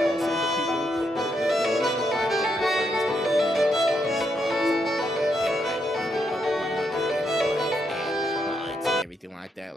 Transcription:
0.05 E3 B3 E4 C#5
0.20 G2 E3 B3 E4 B4
0.51 G2 E3 B3 E4
0.68 G2 E3 B3 E4
1.00 E3 B3 E4
1.15 G2 D3 B3 E4 B4
1.34 D3 B3 E4 D5
1.49 G2 D3 B3 E4 E5
1.64 G2 D3 B3 E4 C#5
1.81 G2 D3 B3 E4 B4
1.96 D3 B3 E4 B4
2.12 A2 D3 A3 F#4 A4
2.29 D3 A3 F#4 G4
2.44 A2 D3 A3 F#4 A4
2.60 A2 D3 A3 F#4
2.78 A2 D3 A3 F#4
2.92 D3 A3 F#4 A4
3.08 G2 D3 B3 E4 B4
3.25 D3 B3 E4 D5
3.39 G2 D3 B3 E4 E5
3.55 G2 D3 B3 E4 D5
3.72 G2 D3 B3 E4 E5
3.87 D3 B3 E4 D5
4.03 A2 E3 C#4 E4 C#5
4.21 E3 C#4 E4 B4
4.35 A2 E3 C#4 E4 C#5
4.51 A2 E3 C#4 E4 A4
4.70 A2 E3 C#4 E4
4.84 E3 C#4 E4 A4
4.99 G2 D3 B3 E4 B4
5.16 D3 B3 E4 D5
5.31 G2 D3 B3 E4 E5
5.47 G2 D3 B3 E4 C#5
5.64 G2 D3 B3 E4 B4
5.79 B3 E4 B4
5.83 D3
5.95 A2 D3 A3 F#4 A4
6.12 D3 A3 F#4 G4
6.28 A2 D3 A3 F#4 A4
6.44 A2 D3 A3 F#4
6.61 A2 D3 A3 F#4
6.76 D3 A3 F#4 A4
6.91 G2 D3 B3 E4 B4
7.09 D3 B3 E4 D5
7.24 G2 D3 B3 E4 E5
7.40 G2 D3 B3 E4 C#5
7.57 G2 D3 B3 E4 B4
7.72 D3 B3 E4 A4
7.88 G2 E3 B3 E4 G4
8.06 E3 B3 E4
8.20 G2 E3 B3 E4
8.36 G2 E3 B3 E4
8.53 G2 E3 B3 E4
8.68 E3 B3 E4
8.84 G2 D3 B3 E4 B4

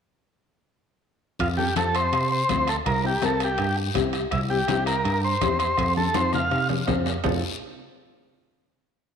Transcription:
1.39 F2 F4, bombo low, bombo rim, high conga, high timbale, long guiro
1.57 C4 F4 G4 A4, high conga
1.76 F2 C4 F4 A4, bombo rim, high conga, high timbale, short guiro
1.95 C5, bombo rim, high timbale, short guiro
2.13 C3, bombo rim, high conga, high timbale, long guiro
2.32 C5
2.49 D2 C4 F4 C5, bombo low, bombo rim, high conga, high timbale, short guiro
2.67 A4, bombo rim, high timbale, short guiro
2.86 C2 A#4, bombo low, bombo rim, high conga, high timbale, long guiro
3.04 C4 E4 G4
3.22 C2 C4 E4 A4 A#4, bombo rim, high conga, high timbale, short guiro
3.40 G4, bombo rim, high timbale, short guiro
3.58 G2, bombo rim, high conga, high timbale, long guiro
3.94 C2 C4 E4 G4, bombo low, bombo rim, high conga, low conga, high timbale, short guiro
4.13 bombo rim, high timbale, short guiro
4.31 C2 E4, bombo low, bombo rim, high conga, high timbale, long guiro
4.50 C4 E4 G4
4.68 C2 C4 E4 G4, bombo rim, high conga, high timbale, short guiro
4.86 A#4, bombo rim, high timbale, short guiro
5.04 G2, bombo rim, high conga, high timbale, long guiro
5.24 C5
5.41 E2 C4 E4 G4, bombo low, bombo rim, high conga, high timbale, low timbale, short guiro
5.59 C5, bombo rim, high timbale, short guiro
5.78 F2, bombo low, bombo rim, high conga, high timbale, long guiro
5.96 C4 F4 A4, high conga
6.14 F2 C4 F4 C5, bombo rim, high conga, high timbale, short guiro
6.33 F5, bombo rim, low conga, short guiro
6.51 C3, bombo rim, high conga, high timbale, long guiro
6.69 high conga, low timbale
6.87 F2 C4 F4 C5, bombo low, bombo rim, high conga, low conga, low timbale, short guiro
7.06 bombo rim, low timbale, short guiro
7.24 F2 C4 F4 A4, bombo low, low conga, low timbale, long guiro

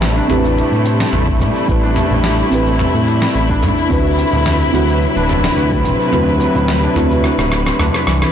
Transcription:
Already playing: A1 C3 G3 A3 C4 D4 E4 G4 B4
0.02 snare, shaker
0.16 D4, shaker
0.28 A1 A3 C4 E4 G4, mid tom, shaker
0.32 B4
0.45 shaker
0.58 G4, shaker
0.72 A2, shaker
0.85 C4, shaker
1.00 A3, snare, shaker
1.12 A1 A3, mid tom, shaker
1.27 kick, shaker
1.40 A2 G3, frame drum, shaker
1.56 shaker
1.67 A1 C4 E4 G4 B4, kick, shaker
1.83 D4, shaker
1.96 A3, mid tom, shaker
2.11 A1, frame drum, shaker
2.24 G4, snare, shaker
2.39 shaker
2.50 A1 C4 E4 G4, shaker
2.54 B4
2.66 A3, shaker
2.79 A3, mid tom, shaker
2.94 A2, shaker
3.07 G3, shaker
3.22 snare, shaker
3.35 A1, shaker
3.50 D4, kick, shaker
3.62 A2 A3, kick, mid tom, shaker
3.78 shaker
3.88 D2 C3 F#3 C4 E4 F#4 B4, kick, shaker
4.06 shaker
4.18 C4, shaker
4.33 D2 A3, frame drum, shaker
4.46 A3, snare, mid tom, shaker
4.61 shaker
4.72 D2 F#3 C4 E4 F#4 B4, shaker
4.89 shaker
5.02 shaker
5.16 D1 D4, shaker
5.29 A3, mid tom, shaker
5.44 snare, shaker
5.57 D2 F#4, shaker
5.72 kick, shaker
5.84 D1 C4, frame drum, shaker
6.00 A3, shaker
6.10 D2 A3 C4 E4 F#4, mid tom, shaker
6.15 B4
6.28 shaker
6.41 F#3, shaker
6.55 D2, frame drum, shaker
6.68 snare, shaker
6.83 D4, shaker
6.94 D2 A3 C4 E4 F#4, mid tom, shaker
6.98 B4
7.11 shaker
7.24 F#4, cross-stick, shaker
7.38 D1, cross-stick, frame drum, shaker
7.52 cross-stick, shaker
7.66 C4, cross-stick, shaker
7.79 D2 D4, cross-stick, mid tom, shaker
7.94 E4, cross-stick, shaker
8.07 C2 E3, cross-stick, shaker
8.22 E4, cross-stick, shaker

